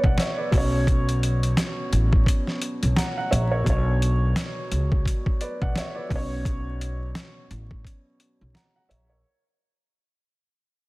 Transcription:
Already playing: upright piano B2 F#3 D4 B4 D5
0.04 upright bass B1, upright piano D5 F#5, kick
0.18 upright piano C#5 E5, snare, closed hi-hat
0.37 upright piano B4 D5
0.51 upright bass B1, upright piano B2 F#3, kick, open hi-hat
0.55 upright piano C#4 C#5
0.87 kick, closed hi-hat
1.09 closed hi-hat
1.23 closed hi-hat
1.43 closed hi-hat
1.57 snare, closed hi-hat
1.92 upright bass A1, closed hi-hat
2.13 kick
2.26 kick, closed hi-hat
2.47 snare
2.62 closed hi-hat
2.83 upright bass B1, closed hi-hat
2.96 upright piano F#5 A#5, snare, closed hi-hat
3.18 upright piano F#5
3.31 upright bass A#1, upright piano C#5 E5, closed hi-hat
3.51 upright piano A#4 C#5
3.63 upright bass B1, upright piano B2 F#3, kick, closed hi-hat
3.68 upright piano D4 C#5
4.02 closed hi-hat
4.36 snare, closed hi-hat
4.72 upright bass C#2, closed hi-hat
4.92 kick
5.05 kick, closed hi-hat
5.26 kick
5.41 upright piano B4 D5, closed hi-hat
5.62 upright bass B1, upright piano D5 F#5, kick
5.76 upright piano C#5 E5, snare, closed hi-hat
5.95 upright piano B4 D5
6.09 upright bass B1, upright piano B2 F#3, kick, open hi-hat
6.13 upright piano C#4 C#5
6.45 kick, closed hi-hat
6.81 closed hi-hat
7.15 snare, closed hi-hat
7.51 upright bass A1, closed hi-hat
7.71 kick
7.85 kick, closed hi-hat
8.20 closed hi-hat
8.41 upright bass B1
8.54 upright piano F#5 A#5, snare, closed hi-hat
8.76 upright piano F#5
8.89 upright bass A#1, upright piano C#5 E5, closed hi-hat
9.10 upright piano A#4 C#5

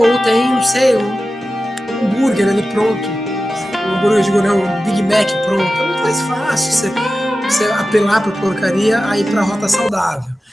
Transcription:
Already playing: twelve-string acoustic guitar F3 D4 G4
0.03 analog synth bass C2, twelve-string acoustic guitar A#3, clean electric guitar G4
0.26 twelve-string acoustic guitar D#4
0.49 analog synth bass C2, twelve-string acoustic guitar G4
0.72 twelve-string acoustic guitar D#4
0.96 analog synth bass C2, twelve-string acoustic guitar G4
1.18 twelve-string acoustic guitar A#3
1.41 analog synth bass C2, twelve-string acoustic guitar G4
1.64 twelve-string acoustic guitar D#4
1.88 analog synth bass C2, twelve-string acoustic guitar A#3
2.11 twelve-string acoustic guitar D#4
2.34 analog synth bass C2, twelve-string acoustic guitar G4
2.57 twelve-string acoustic guitar D#4
2.79 analog synth bass C2, twelve-string acoustic guitar G4
3.03 twelve-string acoustic guitar A#3
3.26 analog synth bass C2, twelve-string acoustic guitar G4
3.50 twelve-string acoustic guitar D#4
3.72 analog synth bass D#2, twelve-string acoustic guitar F3, clean electric guitar F4
3.95 twelve-string acoustic guitar C4
4.18 analog synth bass D#2, twelve-string acoustic guitar G4
4.42 twelve-string acoustic guitar C4
4.65 analog synth bass D#2, twelve-string acoustic guitar G4
4.87 twelve-string acoustic guitar A#3
5.11 analog synth bass D#2, twelve-string acoustic guitar G4, clean electric guitar C5
5.34 twelve-string acoustic guitar C4
5.57 analog synth bass D#2, twelve-string acoustic guitar F3, clean electric guitar A#4
5.80 twelve-string acoustic guitar C4
6.03 analog synth bass D#2, twelve-string acoustic guitar G4
6.26 twelve-string acoustic guitar C4
6.49 analog synth bass D#2, twelve-string acoustic guitar G4
6.72 twelve-string acoustic guitar A#3
6.95 analog synth bass D#2, twelve-string acoustic guitar G4, clean electric guitar C5
7.19 twelve-string acoustic guitar C4
7.42 analog synth bass D2, twelve-string acoustic guitar G#3, clean electric guitar D5
7.65 twelve-string acoustic guitar D4
7.88 analog synth bass D2, twelve-string acoustic guitar G4
8.11 twelve-string acoustic guitar D4
8.34 analog synth bass D2, twelve-string acoustic guitar G4
8.57 twelve-string acoustic guitar C4
8.80 analog synth bass D2, twelve-string acoustic guitar G4
9.03 twelve-string acoustic guitar D4
9.26 analog synth bass D2, twelve-string acoustic guitar G#3
9.50 twelve-string acoustic guitar D4
9.72 analog synth bass D2, twelve-string acoustic guitar G4, clean electric guitar C5

